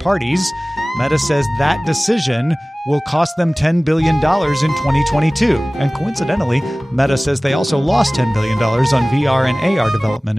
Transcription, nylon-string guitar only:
0.32 0.46 G#3 medium
0.32 0.46 C#4 medium
0.32 0.46 F4 medium
0.32 0.46 G#4 medium
0.76 0.90 G#3 medium
0.76 0.90 C#4 medium
0.76 0.91 F4 medium
0.76 0.91 G#4 medium
1.22 1.35 G#3 medium
1.22 1.35 C#4 soft
1.22 1.36 F4 medium
1.22 1.36 G#4 medium
1.64 1.77 G#3 medium
1.64 1.78 C#4 medium
1.64 1.78 F4 medium
1.64 1.78 G#4 medium
1.84 1.97 G#3 medium
1.84 1.97 C#4 medium
1.84 1.98 F4 medium
1.84 1.98 G#4 medium
4.23 4.36 F3 medium
4.23 4.36 G#3 medium
4.23 4.37 C4 medium
4.23 4.37 F4 medium
4.23 4.37 G#4 medium
4.66 4.80 F3 medium
4.66 4.80 G#3 medium
4.66 4.81 C4 medium
4.66 4.81 F4 medium
4.66 4.81 G#4 medium
5.10 5.24 F3 medium
5.10 5.24 G#3 medium
5.10 5.25 C4 medium
5.10 5.25 F4 medium
5.10 5.25 G#4 medium
5.53 5.67 F3 medium
5.53 5.67 G#3 medium
5.53 5.67 C4 medium
5.53 5.67 F4 medium
5.53 5.68 G#4 medium
5.73 5.86 F3 medium
5.73 5.87 G#3 medium
5.73 5.86 C4 medium
5.73 5.87 F4 medium
5.73 5.87 G#4 medium
6.16 6.30 E3 medium
6.16 6.30 G3 medium
6.16 6.30 C4 medium
6.16 6.31 E4 medium
6.16 6.31 G4 medium
6.61 6.75 E3 medium
6.61 6.75 G3 medium
6.61 6.75 C4 medium
6.61 6.75 E4 medium
6.61 6.75 G4 medium
7.06 7.19 E3 medium
7.06 7.19 G3 medium
7.06 7.20 C4 medium
7.06 7.20 E4 medium
7.06 7.20 G4 medium
7.48 7.61 E3 loud
7.48 7.62 G3 medium
7.48 7.62 C4 medium
7.48 7.62 E4 medium
7.48 7.62 G4 loud
7.68 7.81 E3 medium
7.68 7.81 G3 medium
7.68 7.81 C4 medium
7.68 7.81 E4 medium
7.68 7.82 G4 loud
8.11 8.25 F3 medium
8.11 8.25 G#3 medium
8.11 8.26 C#4 medium
8.11 8.26 F4 medium
8.11 8.26 G#4 medium
8.55 8.69 F3 medium
8.55 8.70 G#3 medium
8.55 8.70 C#4 medium
8.55 8.70 F4 medium
8.55 8.70 G#4 medium
8.99 9.13 F3 medium
8.99 9.14 G#3 medium
8.99 9.14 C#4 medium
8.99 9.14 F4 medium
8.99 9.14 G#4 medium
9.42 9.56 F3 medium
9.42 9.56 G#3 medium
9.42 9.56 C#4 medium
9.42 9.56 F4 medium
9.42 9.56 G#4 medium
9.61 9.75 F3 medium
9.61 9.75 G#3 medium
9.61 9.75 C#4 medium
9.61 9.75 F4 medium
9.61 9.76 G#4 medium
10.06 10.16 D#3 medium
10.06 10.16 G#3 medium
10.06 10.16 C4 medium
10.06 10.16 D#4 medium
10.06 10.16 G#4 medium

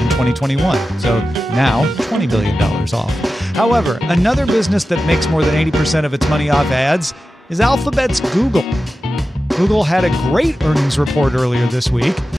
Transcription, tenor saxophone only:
0.10 0.35 A#4 loud
0.59 0.70 F#4 medium
0.73 0.83 G4 medium
1.04 1.29 F#4 loud
1.35 1.49 F#4 loud
1.52 1.61 G4 medium
1.83 1.92 A#4 loud
5.11 5.27 A#4 loud
5.42 5.58 A#4 loud
5.74 5.90 A#4 loud
6.22 6.37 A#4 medium
6.53 6.69 A#4 medium

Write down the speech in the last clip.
in 2021. So now $20 billion off. However, another business that makes more than 80% of its money off ads is Alphabet's Google. Google had a great earnings report earlier this week.